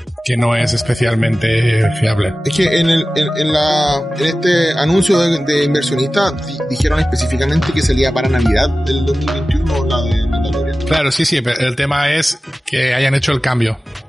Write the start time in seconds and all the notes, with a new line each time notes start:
0.18 D#3 F#3 C#5 D#5 F5
0.39 F#4 F#5
0.59 D#3 D#5
0.81 D#5
1.01 F#4
1.21 D#3
1.63 F#4
1.84 D#3 F5
2.04 D#5
2.25 F#4
2.46 D#3
2.66 D#5
3.07 C#5
3.28 D#5
3.49 B3 C#5
3.70 F4 F5
3.90 C#3 C#5
4.11 C#5
4.32 F4
4.53 C#3
4.94 F4
5.14 C#3 D#5
5.35 C#5
5.56 F4
5.76 C#3
5.97 C#5
6.60 B4 C#5
6.80 D#2 D#3 C#4 F4 F#4, kick, closed hi-hat
7.01 F#5
7.21 D#5, closed hi-hat
7.42 closed hi-hat
7.49 closed hi-hat
7.56 closed hi-hat
7.63 D#3, clap, closed hi-hat
7.73 D#2
7.83 D#2, kick
8.04 closed hi-hat
8.25 D#2, closed hi-hat
8.46 D#2 F5, kick, closed hi-hat
8.87 closed hi-hat
9.08 closed hi-hat
9.15 closed hi-hat
9.22 closed hi-hat
9.28 D#5, clap, closed hi-hat
9.49 D#2, kick
9.70 C#5, closed hi-hat
9.90 D#5, closed hi-hat
10.11 C#2 B3 F4, kick, closed hi-hat
10.32 F5
10.53 C#5, closed hi-hat
10.73 closed hi-hat
10.80 closed hi-hat
10.87 closed hi-hat
10.94 clap, closed hi-hat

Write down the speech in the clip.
que no es especialmente fiable. Es que en, el, en, la, en este anuncio de, de inversionista dijeron específicamente que salía para Navidad del 2021 la de Mandalorian. Claro, sí, sí, pero el tema es que hayan hecho el cambio.